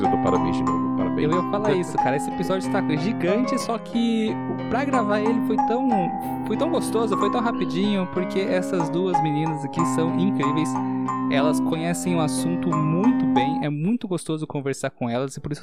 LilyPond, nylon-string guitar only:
\new Staff \with { instrumentName = "Nylon-string guitar" } { \clef bass \time 3/4 \key f \minor \tempo 4 = 93 << { r2. | r4. f''8 ees''16 des''16 c''8 | r2. | r2. |
r2. | r2. | r2. | } \\ { c8 e'8 g8 e'8 g'8 e'8 | f,8 f8 c8 f8 aes8 f8 | f,8 c8 f8 aes8 c'4 | e,8 c8 e8 g8 c'4 |
des8 aes8 des'8 f'8 aes'4 | c8 aes8 c8 g8 c'8 e'8 | f,8 c8 f8 aes8 c'4 | } >> }